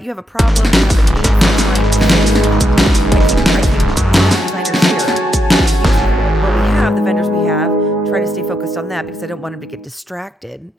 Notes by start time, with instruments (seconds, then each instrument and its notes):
0.39 detuned saw bass G#1, ambient pad G#3 D#4 G#4 B4, kick, closed hi-hat
0.48 snare
0.56 closed hi-hat, shaker
0.65 snare, closed hi-hat
0.73 detuned saw bass G#1, snare, closed hi-hat
0.82 snare
0.90 kick, closed hi-hat, open hi-hat, shaker
0.99 snare
1.07 closed hi-hat
1.16 snare
1.24 detuned saw bass G#1, kick, snare, closed hi-hat, shaker
1.41 snare, closed hi-hat
1.50 closed hi-hat
1.58 snare, closed hi-hat, open hi-hat, shaker
1.75 closed hi-hat
1.84 snare
1.92 closed hi-hat, shaker
2.01 snare
2.10 snare, closed hi-hat, open hi-hat
2.18 closed hi-hat
2.27 closed hi-hat, open hi-hat, shaker
2.35 snare
2.44 closed hi-hat
2.52 snare
2.61 detuned saw bass B1, kick, closed hi-hat, shaker
2.78 snare, closed hi-hat
2.86 kick, closed hi-hat
2.95 detuned saw bass F#1, snare, closed hi-hat, open hi-hat, shaker
3.12 detuned saw bass F#1, ambient pad F#4 C#5 G#5 A5, kick, closed hi-hat
3.20 snare
3.29 closed hi-hat, shaker
3.37 snare, closed hi-hat
3.46 detuned saw bass F#1, snare, closed hi-hat
3.54 snare
3.63 kick, closed hi-hat, open hi-hat, shaker
3.71 snare
3.80 closed hi-hat
3.89 snare
3.97 detuned saw bass F#2, kick, closed hi-hat, shaker
4.14 snare, closed hi-hat
4.23 closed hi-hat
4.31 snare, closed hi-hat, open hi-hat, shaker
4.48 closed hi-hat
4.65 closed hi-hat, shaker
4.74 snare
4.82 snare, closed hi-hat
4.91 snare
4.99 open hi-hat, shaker
5.08 snare
5.16 closed hi-hat
5.33 kick, closed hi-hat, shaker
5.50 snare, closed hi-hat
5.59 kick
5.67 open hi-hat, shaker
5.85 detuned saw bass G#1, ambient pad G#3 D#4 G#4 B4, kick, snare